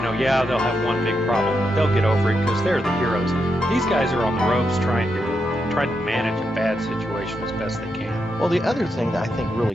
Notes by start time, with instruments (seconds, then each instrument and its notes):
Already playing: double bass section A1, timpani A2, grand piano A2 D6, cello section A2, french horn section F4, clarinet F4, oboe D5, flute section C6
0.00 violin section A3 F4, viola section A3
0.06 grand piano A3
0.19 viola section F3, violin section C4 A4, french horn section A4
0.33 grand piano C4
0.38 viola section A3, violin section A3 F4
0.56 viola section F3, violin section C4 A4, grand piano F4 A5 C6, clarinet F4, oboe C5
0.60 grand piano F5
0.76 violin section A3 F4, viola section A3
0.82 grand piano A4
0.95 viola section F3, violin section C4 A4
1.07 grand piano C4
1.13 violin section A3 F4, viola section A3
1.32 double bass section G1, grand piano G2 B5, cello section G2, viola section G3, violin section E4 B4, clarinet G4, oboe B4, french horn section B4, flute section E6
1.36 grand piano E5 G5
1.51 viola section B3, violin section G4
1.58 grand piano G3
1.71 viola section G3, violin section E4 B4, french horn section G4
1.84 grand piano E4
1.90 viola section B3, violin section G4
2.09 viola section G3, violin section E4 B4, french horn section E4, grand piano G4
2.27 viola section B3, violin section G4
2.35 grand piano B4
2.46 viola section G3, violin section E4 B4, oboe C5, grand piano C6
2.60 grand piano E4
2.66 viola section B3, violin section G4
2.84 double bass section F1, grand piano F2 F5 A5 D6, cello section F2, viola section F3, violin section D4 F4, french horn section F4, clarinet A4, oboe D5, flute section D6
3.04 viola section A3, violin section F4 A4
3.10 grand piano F3
3.23 viola section F3, violin section D4 F4, french horn section G4
3.36 grand piano F4
3.42 viola section A3, violin section F4 A4
3.60 viola section F3, violin section D4 F4, french horn section A4, grand piano A4 C6, oboe C5
3.79 viola section A3, violin section F4 A4, oboe B4, grand piano B5
3.87 grand piano F4
3.98 viola section F3, violin section D4 F4, oboe G4, grand piano G5
4.13 grand piano F3
4.19 viola section A3, violin section F4 A4, oboe A4, grand piano A5
4.38 double bass section F#1, grand piano F#2 D#5 F#5 B5, cello section F#2, viola section A3, violin section D#4 B4, french horn section F#4, clarinet A4, oboe B4, flute section D#6
4.58 viola section B3, violin section F#4 A4
4.66 grand piano D#4
4.79 viola section A3, violin section D#4 B4
4.94 grand piano A4 B4
5.00 viola section B3, violin section F#4 A4
5.21 double bass section E1, cello section E2, grand piano E2, viola section G#3, violin section D4 B4, french horn section G#4, clarinet G#4, flute section D6
5.43 viola section B3, violin section E4 G#4
5.51 grand piano D4
5.65 viola section G#3, violin section D4 B4
5.82 grand piano G#4 B4
5.89 viola section B3, violin section E4 G#4
6.12 double bass section A1, grand piano A2 C5 E5 A5, timpani A2, cello section A2, viola section A3, violin section E4 C5, clarinet A4, oboe A4, french horn section C5, flute section C6
6.22 timpani A2
6.37 viola section C4, violin section C4 A4
6.46 timpani A2, grand piano E3
6.58 timpani A2, viola section A3, violin section C5
6.63 violin section E4
6.68 timpani A2
6.77 timpani A2, grand piano C4
6.86 timpani A2, viola section C4, violin section C4 A4
6.94 timpani A2
7.02 timpani A2
7.09 timpani A2, viola section A3, violin section E4 C5, grand piano A4, flute section E6
7.21 timpani A2
7.29 timpani A2
7.34 timpani A2, viola section C4, violin section C4 A4
7.42 grand piano C5
7.46 timpani A2
7.56 timpani A2, viola section A3, violin section E4 C5
7.65 timpani A2
7.74 timpani A2, grand piano C4
7.83 timpani A2, viola section C4, violin section C4 A4
7.91 timpani A2
8.00 timpani A2
8.07 grand piano A2, timpani A2, viola section A3, violin section E4 C5, flute section D6
8.19 timpani A2
8.28 timpani A2, violin section C4, viola section C4
8.32 violin section A4
8.37 timpani A2, grand piano E3
8.46 timpani A2
8.54 timpani A2, viola section A3, violin section E4 C5
8.63 timpani A2
8.70 timpani A2, grand piano C4
8.78 timpani A2, viola section C4, violin section C4 A4
8.88 timpani A2
8.97 timpani A2, violin section E4, grand piano A4
9.01 viola section A3, violin section C5, flute section C6
9.05 timpani A2
9.14 timpani A2
9.22 timpani A2, violin section C4, viola section C4
9.26 violin section A4
9.30 timpani A2, grand piano C5
9.39 timpani A2
9.46 timpani A2, viola section A3, violin section E4 C5
9.56 timpani A2
9.63 timpani A2, grand piano C4